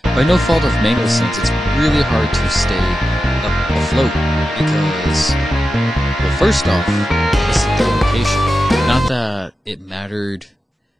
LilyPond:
<<
  \new Staff \with { instrumentName = "Lead electric guitar" } { \time 4/4 \key bes \dorian \tempo 4 = 132 r1 | r1 | r1 | r2. r8 bes'8 |
aes'4 c''8 d''8 d''8 des''8 c''4 | }
  \new Staff \with { instrumentName = "Distorted electric guitar" } { \time 4/4 \key bes \dorian <bes, ees bes ees' f'>8 <bes ees' f'>8 <ees bes ees' f'>8 <bes, ees bes ees' f'>8 <ees bes ees' f'>8 <bes, ees bes ees' f'>8 <ees bes ees' f'>8 <bes ees' f'>8 | <f, c f aes c' f'>8 <f aes c' f'>8 <f aes c' f'>8 <f, c f aes c' f'>8 <f aes c' f'>8 <f, c f aes c' f'>8 <f aes c' f'>8 <f aes c' f'>8 | <ees g bes ees'>8 <g bes ees'>8 <ees g bes ees'>8 <ees g bes ees'>8 <ees g bes ees'>8 <ees g bes ees'>8 <ees g bes ees'>8 <g bes ees'>8 | <des aes des' f'>8 <aes des' f'>8 <des aes des' f'>8 <des aes des' f'>8 <des aes des' f'>8 <des aes des' f'>8 <des aes des' f'>8 <aes des' f'>8 |
<f, c f>8 <aes, ees aes>4 <g, d g>4. <ees bes ees'>8 <f, c>8 | }
  \new Staff \with { instrumentName = "Fingered electric bass" } { \clef bass \time 4/4 \key bes \dorian bes,,8 bes,,8 bes,,4 bes,4 bes,,8 g,,8 | f,,8 ees,8 f,,8 f,,8 f,,8 bes,,8 c,8 f,,8 | ees,8 ees,8 ees,4 ees4 ees,8 des,8 | des,8 bes,8 des,8 des,8 des,8 f,8 aes,8 e,8 |
f,,8 aes,,4 g,,4. ees,8 f,,8 | }
  \new DrumStaff \with { instrumentName = "Drums" } \drummode { \time 4/4 r4 r4 r4 r4 | r4 r4 r4 r4 | r4 r4 r4 r4 | r4 r4 r4 r4 |
<cymc bd>8 <hho bd>8 <hho sn>8 <hho bd>8 hho8 hho8 <hho sn>8 hho16 sn16 | }
>>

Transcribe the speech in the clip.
By no fault of Mangelsens, it's really hard to stay a, afloat because, well, first off, it's their location. Not that it mattered